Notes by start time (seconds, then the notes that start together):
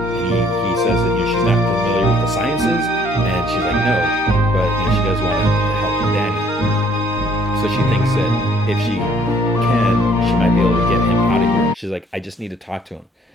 Already playing: A#1 A#2 F4 A#4
0.03 F4 A#4 D6
0.12 A#4
0.31 A#1 A#2 D5 F5
0.52 A#5
0.60 F4 A#4 D6
0.71 F5
0.77 C5
0.89 A#1 A#2 F3 A#4
1.09 F4
1.17 F4 A#4 D6
1.28 A#4
1.34 C5
1.46 A#1 A#2 D5 F5
1.65 A#5
1.74 F4 A#4 D6
1.84 F5
2.02 A#1 A#2 D#4 G4 D#5 D#6
2.22 D#4
2.30 D#4 G4 D#6
2.41 G4
2.59 A#1 A#2 D#5 G5
2.78 G5
2.88 D#4 G4 D#6
2.97 D#5
3.05 F5
3.16 A#1 A#2 A#3 D#5
3.35 D#4
3.45 D#4 G4 D#6
3.54 G4
3.62 F5
3.73 A#1 A#2 D#5 G5
3.92 G5
4.01 D#4 G4 D#6
4.11 D#5
4.30 G#1 G#2 C5
4.48 D#4
4.58 D#4 G#4 D#6
4.67 G#4
4.86 G#1 G#2 D#5
5.05 G#5
5.15 D#4 G#4 D#6
5.25 D#5
5.31 D5
5.44 G#1 G#2 D#3 C5
5.63 D#4
5.72 D#4 G#4 D#6
5.82 G#4
6.02 G#1 G#2 G#4 D#5
6.22 G#5
6.31 D#4 G#4 D#6
6.41 D#5
6.49 A#4
6.61 G#1 G#2 C5
6.80 D#4
6.92 D#4 G#4 D#6
7.00 G#4
7.20 G#1 G#2 D#5
7.39 G#5
7.51 D#4 G#4 D#6
7.59 D#5
7.79 G#1 C3 D#3
8.00 D#4
8.10 D#4 G#4 D#6
8.20 G#4
8.26 A#2
8.39 G#1 G#2 D#5
8.59 G#5
8.70 D#4 G#4 D#6
8.79 D#5
8.85 A#2
8.98 A#1 A#2 D3 A#3 F4 A#4 A#5
9.26 F3 A#3 D4 A#4
9.55 D3 A#3 F4 D5 D6
9.84 F3 A#3 D4 A#4
9.99 C5 C6
10.13 D3 F3 A#3 F4 A#4 A#5
10.41 F3 A#3 D4 A#4
10.56 C5 C6
10.70 D3 A#3 F4 D5 D6
10.99 F3 A#3 D4 A#4
11.14 C5 C6
11.28 A#2 G3 A#3 G4 A#4 A#5
11.57 D#3 G3 A#3 D#4 A#4